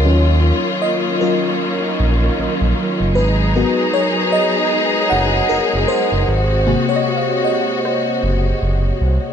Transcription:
0.00 3.12 F4 medium
0.00 0.85 C#5 medium
0.00 0.39 D#5 medium
0.00 0.40 F5 medium
0.04 0.52 D#2 loud
0.04 3.13 D#3 medium
0.04 6.24 F#3 medium
0.04 1.21 F#3 medium
0.04 3.13 A#3 medium
0.04 3.13 C#4 medium
0.04 1.21 C#4 medium
0.04 1.21 F4 medium
0.82 1.22 D#5 medium
1.21 1.57 F#3 medium
1.21 1.57 C#4 soft
1.21 1.57 F4 medium
1.21 2.73 A#4 medium
2.00 2.30 A#1 loud
2.39 2.48 A#1 soft
2.61 2.74 A#1 loud
3.00 3.18 F#1 medium
3.15 3.64 G#1 loud
3.15 9.33 G#3 medium
3.15 6.25 D#4 medium
3.15 6.25 G#4 medium
3.15 3.90 B4 medium
3.15 6.25 A#5 medium
3.55 4.68 B3 medium
3.55 4.69 F#4 medium
3.55 4.68 A#4 medium
3.93 4.34 C#5 loud
4.32 5.07 D#5 loud
5.10 5.41 F#1 medium
5.10 5.51 F#5 loud
5.49 5.60 F#1 soft
5.49 5.90 A#4 loud
5.73 5.86 F#1 medium
5.88 6.92 C5 medium
6.12 6.24 F#1 medium
6.28 6.76 G#1 loud
6.28 9.33 C3 medium
6.28 9.33 F#4 medium
6.67 9.33 C3 medium
6.67 9.33 A#3 medium
6.67 9.33 F#4 medium
6.67 8.43 G#4 medium
6.89 7.46 C#5 medium
6.96 8.63 D#5 medium
7.17 8.88 F5 medium
7.44 8.96 D#5 medium
7.85 9.33 C5 medium
8.23 8.53 F#1 medium
8.62 8.92 F#1 medium
9.01 9.18 C2 medium

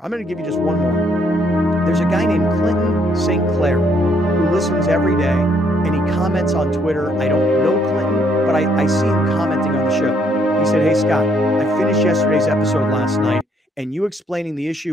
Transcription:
0.03 6.71 F2 medium
0.03 6.71 F3 medium
0.03 6.71 G#3 medium
0.03 3.36 D#4 medium
3.39 6.71 D4 medium
6.75 10.07 G2 medium
6.75 10.07 G3 medium
6.75 13.41 C4 medium
6.75 13.41 D#4 medium
10.10 13.41 G#2 medium
10.10 13.41 G#3 medium

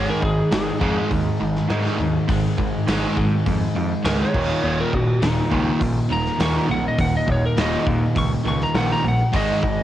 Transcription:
0.00 0.11 G#1 medium
0.00 0.21 G#2 medium
0.00 0.21 D#3 medium
0.00 0.21 G#3 loud
0.10 0.23 A#4 medium
0.22 0.41 G#1 loud
0.22 0.49 G#2 medium
0.22 0.49 D#3 medium
0.22 0.52 G#4 medium
0.22 kick medium
0.51 0.70 G#1 medium
0.51 0.78 G#2 medium
0.51 0.78 D#3 medium
0.51 1.10 G#4 loud
0.51 snare loud
0.51 open hi-hat medium
0.81 0.99 F2 medium
0.81 1.09 G#2 loud
0.81 1.09 D#3 loud
0.81 1.09 G#3 loud
0.81 kick medium
1.10 1.29 D#2 loud
1.10 1.37 G#2 medium
1.10 1.37 D#3 medium
1.10 kick medium
1.10 open hi-hat medium
1.40 1.58 G#1 medium
1.40 1.67 G#2 medium
1.40 1.67 D#3 medium
1.56 snare soft
1.70 1.88 G#2 medium
1.70 1.98 G#2 loud
1.70 1.98 D#3 loud
1.70 1.98 G#3 loud
1.70 snare loud
1.70 open hi-hat medium
1.85 snare soft
1.99 2.17 D#2 medium
1.99 2.26 G#2 medium
1.99 2.26 D#3 medium
2.28 2.47 G#1 loud
2.28 2.55 G#2 medium
2.28 2.55 D#3 medium
2.28 3.14 G#3 loud
2.28 kick loud
2.28 open hi-hat medium
2.58 2.76 G#1 medium
2.58 2.84 G#2 medium
2.58 2.85 D#3 medium
2.58 kick medium
2.87 3.05 G#1 medium
2.87 3.15 G#2 medium
2.87 3.16 D#3 medium
2.87 3.16 G#3 loud
2.87 snare loud
2.87 open hi-hat medium
3.15 3.43 G#2 medium
3.15 3.35 G#2 medium
3.15 3.43 D#3 medium
3.15 4.02 G#3 medium
3.15 kick medium
3.46 3.64 F2 medium
3.46 3.73 G#2 medium
3.46 3.73 D#3 medium
3.46 kick medium
3.46 open hi-hat medium
3.75 3.93 F2 medium
3.75 4.02 G#2 medium
3.75 4.02 D#3 medium
4.04 4.22 C#2 medium
4.04 4.32 G#2 medium
4.04 4.33 D#3 loud
4.04 4.33 G#3 loud
4.04 4.20 A#4 loud
4.04 snare loud
4.04 open hi-hat medium
4.23 4.78 C#5 loud
4.33 4.52 D#1 medium
4.33 4.61 D#2 medium
4.33 4.62 A#2 medium
4.33 4.62 D#3 loud
4.33 kick loud
4.33 crash loud
4.64 4.82 D#1 loud
4.64 4.91 D#2 medium
4.64 4.91 A#2 medium
4.64 4.92 D#3 medium
4.80 4.94 A#4 medium
4.93 5.11 D#1 loud
4.93 5.20 D#2 medium
4.93 5.20 A#2 medium
4.93 5.23 F#4 medium
4.93 kick medium
5.22 5.40 D#1 medium
5.22 5.49 D#2 medium
5.22 5.49 A#2 medium
5.22 6.08 D#3 medium
5.22 5.80 D#4 medium
5.22 snare loud
5.22 open hi-hat medium
5.51 5.70 C#2 loud
5.51 5.79 D#2 loud
5.51 5.79 A#2 loud
5.51 5.80 D#3 loud
5.51 kick medium
5.81 5.99 A#1 medium
5.81 6.08 D#2 medium
5.81 6.08 A#2 medium
5.81 kick medium
5.81 open hi-hat medium
6.09 6.28 D#1 medium
6.09 6.37 D#2 medium
6.09 6.37 A#2 medium
6.09 6.67 D#3 medium
6.09 6.40 A#5 loud
6.26 snare soft
6.40 6.58 D#2 medium
6.40 6.68 D#2 medium
6.40 6.68 A#2 loud
6.40 6.68 D#3 loud
6.40 6.58 C#6 medium
6.40 snare loud
6.40 open hi-hat medium
6.58 6.70 A#5 medium
6.69 6.87 A#1 medium
6.69 6.96 D#2 medium
6.69 6.96 A#2 medium
6.69 7.56 D#3 loud
6.69 6.85 F#5 loud
6.88 7.00 D#5 loud
6.98 7.17 D#1 medium
6.98 7.25 D#2 medium
6.98 7.25 A#2 medium
6.98 7.14 F#5 loud
6.98 kick loud
6.98 open hi-hat medium
7.17 7.29 D#5 loud
7.28 7.46 D#1 loud
7.28 7.54 D#2 medium
7.28 7.54 A#2 medium
7.28 kick medium
7.32 7.44 C#5 medium
7.46 7.59 A#4 medium
7.57 7.75 D#1 medium
7.57 7.85 D#2 medium
7.57 7.85 A#2 medium
7.57 7.85 D#3 loud
7.57 7.87 D#5 loud
7.57 snare loud
7.57 open hi-hat medium
7.87 8.05 D#2 medium
7.87 8.13 D#2 medium
7.87 8.14 A#2 medium
7.87 kick medium
8.16 8.34 C#2 loud
8.16 8.43 D#2 medium
8.16 8.43 A#2 medium
8.16 8.31 C#6 loud
8.16 kick medium
8.16 open hi-hat medium
8.44 8.64 C#2 medium
8.44 8.72 D#2 medium
8.44 8.72 A#2 medium
8.44 9.02 D#3 medium
8.48 8.61 C#6 loud
8.61 8.76 A#5 loud
8.61 snare soft
8.74 8.93 A#1 loud
8.74 9.02 D#2 loud
8.74 9.02 A#2 loud
8.74 9.03 D#3 loud
8.74 8.90 F#5 loud
8.74 snare loud
8.74 open hi-hat medium
8.91 9.05 A#5 loud
8.91 snare soft
9.04 9.22 A#1 medium
9.04 9.30 D#2 medium
9.04 9.31 A#2 medium
9.08 9.35 F#5 loud
9.32 9.52 G#1 loud
9.32 9.60 G#2 medium
9.32 9.61 D#3 loud
9.32 9.61 G#3 loud
9.32 9.83 D#5 medium
9.32 kick loud
9.32 open hi-hat medium
9.63 9.81 G#1 medium
9.63 9.83 G#2 medium
9.63 9.83 D#3 medium
9.63 kick medium

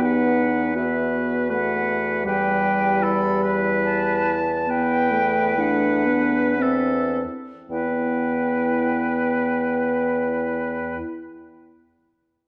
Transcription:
0.00 2.22 E2 soft
0.00 0.75 B3 soft
0.00 0.77 D#4 soft
0.00 0.73 B4 soft
0.05 0.76 F#5 medium
0.75 1.52 B3 soft
0.75 2.26 F#4 soft
0.75 1.49 B4 soft
0.75 1.54 E5 medium
1.50 2.26 A3 soft
1.50 2.24 B4 soft
1.50 2.26 F#5 medium
2.25 7.22 E2 soft
2.25 4.37 G3 soft
2.25 3.03 G4 soft
2.25 3.04 B4 soft
2.25 3.04 G5 medium
3.02 4.37 E4 soft
3.02 3.42 A4 soft
3.02 3.55 B5 medium
3.43 4.35 B4 soft
3.84 4.71 A5 medium
4.67 5.12 B3 soft
4.67 5.60 E4 soft
4.67 6.63 B4 soft
4.67 5.61 G5 medium
5.11 5.57 A3 soft
5.58 6.08 A3 soft
5.58 6.62 D4 soft
5.58 6.61 F#5 medium
6.06 6.57 B3 soft
6.58 7.23 C4 soft
6.58 7.25 C4 soft
6.58 7.17 E5 soft
6.62 7.26 A4 soft
7.69 10.98 E2 soft
7.69 10.98 B3 soft
7.69 10.99 E4 soft
7.69 11.00 B4 soft
7.69 10.98 G5 soft

